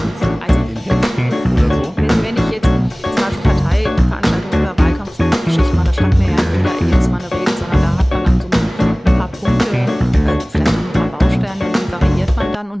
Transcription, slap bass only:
0, 0, Header, 1, 3, 480
1, 0, Start_track
1, 0, Tempo, 535714
1, 444, Time_signature, 4, 2, 24, 8
1, 11244, End_track
2, 0, Start_track
2, 0, Title_t, "Slap bass"
2, 0, Program_c, 0, 36
2, 205, Note_on_c, 0, 33, 89
2, 298, Note_off_c, 0, 33, 0
2, 441, Note_on_c, 0, 35, 93
2, 536, Note_off_c, 0, 35, 0
2, 812, Note_on_c, 0, 35, 84
2, 902, Note_off_c, 0, 35, 0
2, 1054, Note_on_c, 0, 47, 96
2, 1144, Note_off_c, 0, 47, 0
2, 1297, Note_on_c, 0, 35, 88
2, 1386, Note_off_c, 0, 35, 0
2, 1409, Note_on_c, 0, 38, 102
2, 1595, Note_off_c, 0, 38, 0
2, 1772, Note_on_c, 0, 38, 85
2, 1863, Note_off_c, 0, 38, 0
2, 1891, Note_on_c, 0, 33, 95
2, 1983, Note_off_c, 0, 33, 0
2, 2135, Note_on_c, 0, 33, 105
2, 2225, Note_off_c, 0, 33, 0
2, 2369, Note_on_c, 0, 35, 107
2, 2555, Note_off_c, 0, 35, 0
2, 3092, Note_on_c, 0, 30, 73
2, 3277, Note_off_c, 0, 30, 0
2, 3566, Note_on_c, 0, 35, 77
2, 3660, Note_off_c, 0, 35, 0
2, 3818, Note_on_c, 0, 33, 88
2, 3908, Note_off_c, 0, 33, 0
2, 4056, Note_on_c, 0, 38, 107
2, 4146, Note_off_c, 0, 38, 0
2, 4288, Note_on_c, 0, 40, 107
2, 4381, Note_off_c, 0, 40, 0
2, 4653, Note_on_c, 0, 40, 80
2, 4744, Note_off_c, 0, 40, 0
2, 4897, Note_on_c, 0, 52, 85
2, 4986, Note_off_c, 0, 52, 0
2, 5134, Note_on_c, 0, 40, 89
2, 5224, Note_off_c, 0, 40, 0
2, 5375, Note_on_c, 0, 42, 87
2, 5465, Note_off_c, 0, 42, 0
2, 5486, Note_on_c, 0, 42, 78
2, 5579, Note_off_c, 0, 42, 0
2, 5621, Note_on_c, 0, 38, 93
2, 5749, Note_off_c, 0, 38, 0
2, 5749, Note_on_c, 0, 40, 83
2, 5858, Note_off_c, 0, 40, 0
2, 5858, Note_on_c, 0, 42, 97
2, 5946, Note_off_c, 0, 42, 0
2, 6097, Note_on_c, 0, 40, 81
2, 6186, Note_off_c, 0, 40, 0
2, 6207, Note_on_c, 0, 35, 95
2, 6392, Note_off_c, 0, 35, 0
2, 6932, Note_on_c, 0, 30, 87
2, 7115, Note_off_c, 0, 30, 0
2, 7406, Note_on_c, 0, 35, 86
2, 7498, Note_off_c, 0, 35, 0
2, 7660, Note_on_c, 0, 33, 79
2, 7747, Note_off_c, 0, 33, 0
2, 7894, Note_on_c, 0, 33, 83
2, 7983, Note_off_c, 0, 33, 0
2, 8127, Note_on_c, 0, 35, 102
2, 8218, Note_off_c, 0, 35, 0
2, 8486, Note_on_c, 0, 35, 78
2, 8578, Note_off_c, 0, 35, 0
2, 8719, Note_on_c, 0, 47, 97
2, 8813, Note_off_c, 0, 47, 0
2, 8962, Note_on_c, 0, 35, 76
2, 9055, Note_off_c, 0, 35, 0
2, 9086, Note_on_c, 0, 38, 95
2, 9271, Note_off_c, 0, 38, 0
2, 9447, Note_on_c, 0, 38, 88
2, 9538, Note_off_c, 0, 38, 0
2, 9573, Note_on_c, 0, 33, 88
2, 9662, Note_off_c, 0, 33, 0
2, 9806, Note_on_c, 0, 33, 108
2, 9897, Note_off_c, 0, 33, 0
2, 10043, Note_on_c, 0, 35, 100
2, 10228, Note_off_c, 0, 35, 0
2, 10765, Note_on_c, 0, 30, 77
2, 10950, Note_off_c, 0, 30, 0
2, 11244, End_track
3, 0, Start_track
3, 0, Title_t, "Muted slap bass strokes"
3, 928, Note_on_c, 9, 29, 48
3, 1017, Note_off_c, 9, 29, 0
3, 2739, Note_on_c, 9, 29, 43
3, 2828, Note_off_c, 9, 29, 0
3, 2972, Note_on_c, 9, 29, 53
3, 3062, Note_off_c, 9, 29, 0
3, 3453, Note_on_c, 9, 29, 53
3, 3543, Note_off_c, 9, 29, 0
3, 4776, Note_on_c, 9, 29, 47
3, 4865, Note_off_c, 9, 29, 0
3, 6575, Note_on_c, 9, 29, 43
3, 6665, Note_off_c, 9, 29, 0
3, 6814, Note_on_c, 9, 29, 49
3, 6903, Note_off_c, 9, 29, 0
3, 7299, Note_on_c, 9, 29, 52
3, 7389, Note_off_c, 9, 29, 0
3, 8609, Note_on_c, 9, 29, 52
3, 8698, Note_off_c, 9, 29, 0
3, 10409, Note_on_c, 9, 29, 46
3, 10499, Note_off_c, 9, 29, 0
3, 10645, Note_on_c, 9, 29, 49
3, 10735, Note_off_c, 9, 29, 0
3, 11129, Note_on_c, 9, 29, 53
3, 11219, Note_off_c, 9, 29, 0
3, 11244, End_track
0, 0, End_of_file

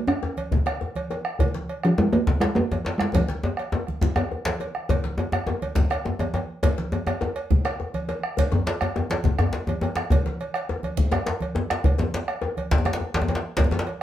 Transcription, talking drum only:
0, 0, Header, 1, 2, 480
1, 0, Start_track
1, 0, Tempo, 291262
1, 2299, Time_signature, 12, 3, 24, 8
1, 11413, Tempo, 289017
1, 23196, End_track
2, 0, Start_track
2, 0, Title_t, "Talking drum"
2, 0, Program_c, 0, 116
2, 124, Note_on_c, 0, 61, 83
2, 671, Note_off_c, 0, 61, 0
2, 3043, Note_on_c, 0, 53, 81
2, 3272, Note_on_c, 0, 56, 84
2, 3296, Note_off_c, 0, 53, 0
2, 3502, Note_on_c, 0, 58, 93
2, 3527, Note_off_c, 0, 56, 0
2, 3961, Note_on_c, 0, 56, 78
2, 3985, Note_off_c, 0, 58, 0
2, 4205, Note_on_c, 0, 58, 91
2, 4230, Note_off_c, 0, 56, 0
2, 4912, Note_on_c, 0, 56, 77
2, 4937, Note_off_c, 0, 58, 0
2, 5167, Note_off_c, 0, 56, 0
2, 5186, Note_on_c, 0, 53, 75
2, 5854, Note_off_c, 0, 53, 0
2, 23196, End_track
0, 0, End_of_file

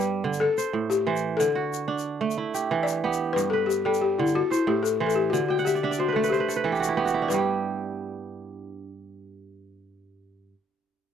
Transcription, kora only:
0, 0, Header, 1, 2, 480
1, 0, Start_track
1, 0, Tempo, 327690
1, 2043, Time_signature, 12, 3, 24, 8
1, 16312, End_track
2, 0, Start_track
2, 0, Title_t, "Kora"
2, 0, Program_c, 0, 46
2, 0, Note_on_c, 0, 43, 78
2, 0, Note_on_c, 0, 55, 78
2, 0, Note_on_c, 0, 57, 73
2, 0, Note_on_c, 0, 59, 75
2, 0, Note_on_c, 0, 67, 60
2, 0, Note_on_c, 0, 71, 62
2, 353, Note_on_c, 0, 50, 78
2, 389, Note_off_c, 0, 57, 0
2, 429, Note_off_c, 0, 55, 0
2, 600, Note_on_c, 0, 69, 69
2, 671, Note_off_c, 0, 43, 0
2, 671, Note_off_c, 0, 50, 0
2, 723, Note_off_c, 0, 67, 0
2, 844, Note_on_c, 0, 72, 62
2, 932, Note_off_c, 0, 59, 0
2, 932, Note_off_c, 0, 71, 0
2, 1074, Note_on_c, 0, 45, 72
2, 1561, Note_off_c, 0, 72, 0
2, 1561, Note_on_c, 0, 52, 74
2, 1567, Note_on_c, 0, 72, 60
2, 2047, Note_on_c, 0, 50, 80
2, 2117, Note_off_c, 0, 45, 0
2, 2117, Note_off_c, 0, 52, 0
2, 2275, Note_on_c, 0, 66, 68
2, 2530, Note_off_c, 0, 69, 0
2, 2750, Note_on_c, 0, 62, 81
2, 3234, Note_on_c, 0, 57, 77
2, 3307, Note_off_c, 0, 72, 0
2, 3480, Note_on_c, 0, 64, 64
2, 3561, Note_off_c, 0, 50, 0
2, 3725, Note_on_c, 0, 67, 63
2, 3813, Note_off_c, 0, 66, 0
2, 3969, Note_on_c, 0, 52, 81
2, 4449, Note_on_c, 0, 59, 78
2, 4450, Note_off_c, 0, 67, 0
2, 4456, Note_on_c, 0, 67, 62
2, 4924, Note_on_c, 0, 43, 75
2, 5004, Note_off_c, 0, 52, 0
2, 5174, Note_on_c, 0, 71, 66
2, 5210, Note_off_c, 0, 62, 0
2, 5649, Note_on_c, 0, 55, 80
2, 5776, Note_off_c, 0, 64, 0
2, 6143, Note_on_c, 0, 50, 80
2, 6160, Note_off_c, 0, 57, 0
2, 6205, Note_off_c, 0, 55, 0
2, 6376, Note_on_c, 0, 69, 66
2, 6445, Note_off_c, 0, 43, 0
2, 6445, Note_off_c, 0, 50, 0
2, 6525, Note_off_c, 0, 67, 0
2, 6609, Note_on_c, 0, 72, 65
2, 6696, Note_off_c, 0, 59, 0
2, 6696, Note_off_c, 0, 71, 0
2, 6841, Note_on_c, 0, 45, 78
2, 7327, Note_off_c, 0, 72, 0
2, 7329, Note_on_c, 0, 52, 77
2, 7332, Note_on_c, 0, 72, 64
2, 7808, Note_on_c, 0, 50, 82
2, 7884, Note_off_c, 0, 45, 0
2, 7884, Note_off_c, 0, 52, 0
2, 8058, Note_on_c, 0, 79, 67
2, 8185, Note_on_c, 0, 78, 74
2, 8302, Note_on_c, 0, 76, 71
2, 8306, Note_off_c, 0, 69, 0
2, 8424, Note_on_c, 0, 74, 66
2, 8536, Note_off_c, 0, 76, 0
2, 8542, Note_on_c, 0, 76, 64
2, 8551, Note_on_c, 0, 62, 80
2, 8651, Note_off_c, 0, 74, 0
2, 8657, Note_on_c, 0, 74, 65
2, 8775, Note_off_c, 0, 72, 0
2, 8781, Note_on_c, 0, 72, 65
2, 8911, Note_on_c, 0, 71, 67
2, 9022, Note_on_c, 0, 57, 76
2, 9022, Note_on_c, 0, 69, 68
2, 9129, Note_off_c, 0, 71, 0
2, 9135, Note_on_c, 0, 71, 70
2, 9223, Note_off_c, 0, 72, 0
2, 9260, Note_on_c, 0, 72, 64
2, 9322, Note_off_c, 0, 50, 0
2, 9368, Note_off_c, 0, 71, 0
2, 9374, Note_on_c, 0, 71, 71
2, 9423, Note_off_c, 0, 79, 0
2, 9493, Note_off_c, 0, 69, 0
2, 9499, Note_on_c, 0, 69, 64
2, 9598, Note_off_c, 0, 78, 0
2, 9608, Note_off_c, 0, 71, 0
2, 9614, Note_on_c, 0, 71, 68
2, 9702, Note_off_c, 0, 72, 0
2, 9726, Note_on_c, 0, 52, 77
2, 9727, Note_off_c, 0, 69, 0
2, 9733, Note_on_c, 0, 69, 67
2, 9843, Note_on_c, 0, 67, 69
2, 9959, Note_on_c, 0, 66, 68
2, 10056, Note_off_c, 0, 76, 0
2, 10084, Note_on_c, 0, 64, 69
2, 10205, Note_off_c, 0, 67, 0
2, 10210, Note_on_c, 0, 59, 73
2, 10210, Note_on_c, 0, 67, 70
2, 10280, Note_off_c, 0, 74, 0
2, 10298, Note_off_c, 0, 66, 0
2, 10329, Note_on_c, 0, 66, 67
2, 10454, Note_off_c, 0, 64, 0
2, 10460, Note_on_c, 0, 64, 70
2, 10570, Note_off_c, 0, 62, 0
2, 10576, Note_on_c, 0, 62, 66
2, 10693, Note_on_c, 0, 43, 67
2, 10745, Note_on_c, 0, 55, 68
2, 10759, Note_off_c, 0, 52, 0
2, 10781, Note_off_c, 0, 66, 0
2, 10803, Note_off_c, 0, 67, 0
2, 10809, Note_on_c, 0, 67, 63
2, 11414, Note_off_c, 0, 71, 0
2, 11663, Note_off_c, 0, 69, 0
2, 11947, Note_off_c, 0, 57, 0
2, 12756, Note_off_c, 0, 64, 0
2, 12940, Note_off_c, 0, 59, 0
2, 13036, Note_off_c, 0, 62, 0
2, 15421, Note_off_c, 0, 43, 0
2, 15473, Note_off_c, 0, 55, 0
2, 15537, Note_off_c, 0, 67, 0
2, 16312, End_track
0, 0, End_of_file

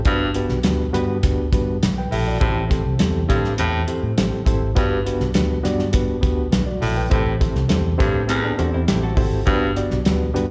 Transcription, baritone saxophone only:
0, 0, Header, 1, 2, 480
1, 0, Start_track
1, 0, Key_signature, 1, "major"
1, 0, Tempo, 588235
1, 47, Time_signature, 4, 2, 24, 8
1, 8575, End_track
2, 0, Start_track
2, 0, Title_t, "Baritone saxophone"
2, 0, Program_c, 0, 67
2, 50, Note_on_c, 0, 43, 101
2, 241, Note_off_c, 0, 43, 0
2, 1724, Note_on_c, 0, 45, 71
2, 1917, Note_off_c, 0, 45, 0
2, 1960, Note_on_c, 0, 45, 84
2, 2155, Note_off_c, 0, 45, 0
2, 2687, Note_on_c, 0, 43, 82
2, 2879, Note_off_c, 0, 43, 0
2, 2927, Note_on_c, 0, 45, 97
2, 3119, Note_off_c, 0, 45, 0
2, 3886, Note_on_c, 0, 43, 92
2, 4079, Note_off_c, 0, 43, 0
2, 5560, Note_on_c, 0, 45, 68
2, 5755, Note_off_c, 0, 45, 0
2, 5796, Note_on_c, 0, 45, 83
2, 5993, Note_off_c, 0, 45, 0
2, 6527, Note_on_c, 0, 43, 81
2, 6720, Note_off_c, 0, 43, 0
2, 6765, Note_on_c, 0, 40, 96
2, 6958, Note_off_c, 0, 40, 0
2, 7723, Note_on_c, 0, 43, 101
2, 7917, Note_off_c, 0, 43, 0
2, 8575, End_track
0, 0, End_of_file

